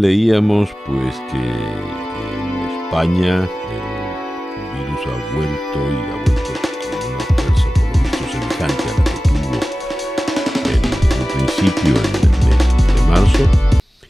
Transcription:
0.30 B3 D4 F#4 A4 B4 B5
1.79 C4 F4
3.28 C#4 E4 F#4
4.77 D4 G4 B4
6.26 F#4 A4, kick, open hi-hat
6.36 snare
6.45 open hi-hat
6.55 snare
6.64 snare, open hi-hat
6.74 closed hi-hat
6.82 open hi-hat
6.92 snare
7.01 open hi-hat
7.20 snare, open hi-hat
7.30 kick
7.38 snare, open hi-hat
7.48 kick
7.57 kick, open hi-hat
7.75 C4 D4 F4, kick, open hi-hat
7.94 kick, open hi-hat
8.05 snare
8.13 snare, open hi-hat
8.23 snare
8.32 open hi-hat
8.42 snare
8.50 snare, open hi-hat
8.60 closed hi-hat
8.69 snare, open hi-hat
8.79 snare, open hi-hat
8.88 open hi-hat
8.97 kick
9.06 snare, open hi-hat
9.16 closed hi-hat
9.25 E4 F#4 C#5, kick, open hi-hat
9.35 snare
9.43 open hi-hat
9.53 snare
9.62 snare, open hi-hat
9.72 closed hi-hat
9.80 open hi-hat
9.90 snare
9.99 open hi-hat
10.18 snare, open hi-hat
10.28 snare, open hi-hat
10.36 snare, open hi-hat
10.46 snare, open hi-hat
10.55 snare, open hi-hat
10.65 snare, open hi-hat
10.74 G4 B4 D5, kick, open hi-hat
10.84 snare, open hi-hat
10.92 snare, open hi-hat
11.02 kick, open hi-hat
11.11 snare, open hi-hat
11.21 snare
11.30 snare, open hi-hat
11.39 closed hi-hat
11.48 snare, open hi-hat
11.58 snare, open hi-hat
11.67 snare, open hi-hat
11.77 snare, open hi-hat
11.85 snare, open hi-hat
11.96 snare, open hi-hat
12.04 snare, open hi-hat
12.14 snare, open hi-hat
12.23 B1 B3 D4 F#4 A4, kick, open hi-hat
12.33 snare
12.41 B1, open hi-hat
12.51 snare
12.60 snare, open hi-hat
12.70 closed hi-hat
12.79 F#1, open hi-hat
12.89 snare
12.97 open hi-hat
13.16 snare, open hi-hat
13.26 kick
13.34 snare, open hi-hat
13.45 kick
13.53 F#1, kick, open hi-hat
13.72 D2 C4 F4, kick, open hi-hat

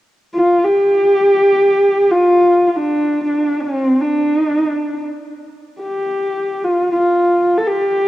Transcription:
0.34 F4
0.64 G4
2.11 F4
2.67 F4
2.76 D4
3.24 D4
3.61 C4
4.01 D4
5.81 G4
6.64 F4
6.91 F4
7.57 A4
7.67 G4

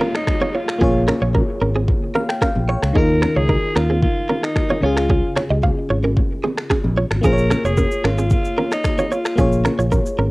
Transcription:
Already playing: A#3 F4 G#4 C#5, downlifter
0.01 C#4 A#4, low bongo
0.15 D#4, finger snap, cross-stick
0.27 finger snap, kick, cross-stick, high bongo
0.41 F4 C#5, low bongo
0.55 F4 C#5
0.68 finger snap, cross-stick
0.79 A#1 A#3 C#4 F4 G#4, kick, low conga
0.84 C#5
1.08 C#4 A#4, finger snap, cross-stick, low bongo, low conga
1.22 A#1 F4 C#5
1.35 C#4 A#4, kick, high bongo
1.61 G#1 C#4 A#4
1.76 C4 G#4
1.88 kick, low conga
2.15 C#4 A#4 F5, low bongo
2.29 G5, finger snap, cross-stick
2.41 C#4 A#4 F5, finger snap, kick, cross-stick, high bongo
2.55 A#1, low bongo
2.69 F4 C#5
2.83 C#2, finger snap, cross-stick
2.93 D#2 D#3 D#4 F4 G#4 A#4, kick, low conga
2.98 A#4
3.22 C#4 A#4, finger snap, cross-stick, low bongo, low conga
3.36 C#2 F4 G#4 C#5
3.49 D#4 A#4, kick, high bongo
3.76 D#2 C#4 F4 A#4, finger snap, cross-stick
3.90 C4 G#4
4.02 F4, kick, low conga
4.29 C#4 A#4, low bongo
4.43 D#4, finger snap, cross-stick
4.56 finger snap, kick, cross-stick, high bongo
4.70 F4 C#5, low bongo
4.81 C#2 C#3 C#4 F4 C#5
4.86 G#4
4.97 finger snap, cross-stick
5.10 C#4 G#4, kick, low conga
5.36 F4 C#5, finger snap, cross-stick, low bongo, low conga
5.50 C#2 G4 D#5
5.63 G#4 F5, kick, high bongo
5.90 G#1 F4 C#5
6.03 C#4 A#4, high bongo
6.17 kick, low conga
6.44 C4 G#4, low bongo
6.58 finger snap, cross-stick
6.70 C#4 G#4, finger snap, kick, cross-stick, high bongo
6.84 A#1, low bongo
6.97 F4 C#5
7.11 G#1, finger snap, cross-stick, high bongo
7.21 A#1 A#3 C#4 F4 G#4 A#4, kick, low conga, shaker
7.26 C5
7.33 C#5
7.38 shaker
7.50 C#4 A#4, finger snap, cross-stick, low bongo, low conga, shaker
7.64 F1 F4 G#4 C#5, shaker
7.77 C#4 A#4, kick, high bongo, shaker
7.91 shaker
8.04 G#1 C#4 F4 A#4, finger snap, cross-stick
8.18 C4 G#4, shaker
8.30 F4, kick, low conga, shaker
8.45 shaker
8.58 C#4 A#4, low bongo
8.72 D#4, finger snap, cross-stick, shaker
8.84 finger snap, kick, cross-stick, high bongo, shaker
8.98 F4 C#5, low bongo, shaker
9.12 F4 C#5, shaker
9.25 finger snap, cross-stick, shaker
9.36 A#1 A#3 C#4 F4 G#4, kick, low conga, shaker
9.41 C#5
9.52 shaker
9.65 C#4 A#4, finger snap, cross-stick, low bongo, low conga, shaker
9.79 A#1 F4 C#5, shaker
9.92 C#4 A#4, kick, high bongo, shaker
10.06 shaker
10.18 G#1 C#4 A#4

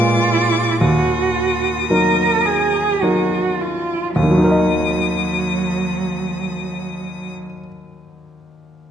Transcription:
Already playing: A#2 G#3 F4 B4 D6
0.79 D#2 F#4 D#6
1.88 F#3 D#4 A#4
2.46 G#4
3.02 F#3 D#4 F#4 A#4
3.61 F4
4.16 D#2 F#3 D#6
4.23 D#3
4.31 F#3
4.38 D#4
4.44 A#4
4.51 D#5

